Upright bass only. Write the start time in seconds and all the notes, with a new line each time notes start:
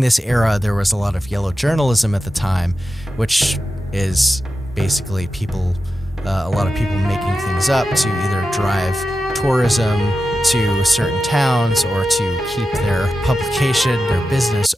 0.29 F1
0.99 C2
1.68 F1
2.37 F1
3.41 F1
4.11 C2
4.79 F1
5.49 F1
6.53 F1
7.22 F1
7.91 F2
8.60 F1
9.64 F1
10.32 F1
11.01 F2
11.70 F1
12.73 F1
13.42 F1
14.11 F2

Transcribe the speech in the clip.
this era, there was a lot of yellow journalism at the time, which is basically people, uh, a lot of people making things up to either drive tourism to certain towns or to keep their publication, their business